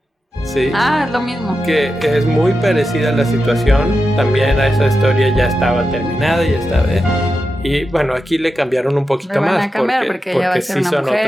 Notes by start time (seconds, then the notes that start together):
0.35 F1 F2 F3 G#3 C4 G#4 C5 F5 G#5, taiko
0.63 F3 F5
0.67 G#4
0.92 G#3 C5 G#5
1.19 F1 F2 F3 C4 G#4 F5
1.47 G#3 C5 G#5
1.74 F3 G#4 F5
2.01 A#1 A#2 D#3 A#3 D#4 A#4 F5
2.30 F3 F4 D#5
2.58 D#3 A#4 F5
2.84 A#1 A#2 F3 F4 D#5
3.12 D#3 A#4 F5
3.40 F3 F4 D#5
3.66 G#1 G#2 D#3 C4 G#4 C5 G#5, taiko
3.93 G#3 G#4 D#5
4.21 C4 C5 G#5
4.49 G#1 G#2 G#3 G4 G#4 D#5, taiko
4.78 C4 C5 G#5
5.06 G#3 G#4 D#5
5.34 F1 F2 F3 F4 C5 G#5, taiko, reverse cymbal
5.58 F2 G#4
5.63 F2 G#3 F5
5.74 F2
5.81 F2
5.89 F2 F3 C5 G#5, taiko low-mid
5.97 F2
6.04 F2
6.12 F2
6.19 F1 F2 G#3 C5 F5, taiko mid
6.28 F2
6.36 F2
6.44 F2 F3 G#5
6.48 F2 A#4, taiko low-mid
6.59 F2
6.66 F2
6.73 F2 G#3 G#4 F5, taiko low
6.81 F2
6.88 F2
6.96 F2
7.04 F1 F2 F3 G#3 C4 F4 C5 F5, sub drop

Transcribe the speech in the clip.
Sí Ah, es lo mismo. que es muy parecida a la situación. También a esa historia ya estaba terminada, ya estaba. ¿eh? Y bueno, aquí le cambiaron un poquito van más a cambiar porque, sí son mujer.